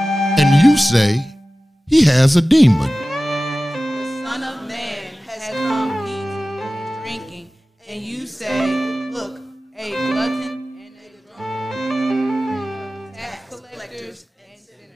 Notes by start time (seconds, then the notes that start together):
Already playing: G3 G5
2.65 A2 A4
2.86 C5
3.01 D3 D5
3.75 C3 C5
5.53 C3 C5
5.70 A4
5.90 G2 G4
6.58 A4 C5
6.63 A2
8.47 C3 C5
8.59 E5
8.65 D5
9.92 C3 C5
10.11 D5
11.38 A2 A4
11.71 C3 C5
11.91 D5
12.10 G4
12.29 A4
12.47 G2 G4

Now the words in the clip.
and you say he has a demon. The Son of Man has come eating and drinking, and you say, Look, a glutton and a drunkard, a friend of tax collectors.